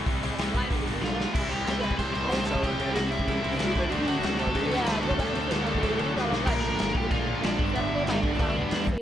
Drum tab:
CC |----------------|x-x-x-x-x-x-x-x-|x-x-x-x-x-x-x-x-|x-x-x-x-x-x-x-x-|
HH |o-o-o-o-o-o-----|----------------|----------------|----------------|
SD |----o-------o-o-|----o-------o---|----o-------o---|----o-------o---|
BD |o-----o-o-------|o------oo------o|o------oo-----o-|-------oo------o|

CC |x-x-x-x-x-x-----|x---x---x---x---|x---x---x---x---|
HH |----------------|----------------|----------------|
SD |----o-------o-o-|----o-------o---|----o-------o---|
BD |o------oo-------|o-----o-o-----o-|------o-o-----o-|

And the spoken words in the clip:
toko online jadi lo online aja. Kalau misalnya nyari review-review tadi di Female Daily. Iya, gue paling di Female Daily kalau nggak di beauty influencer tuh kayak misalnya si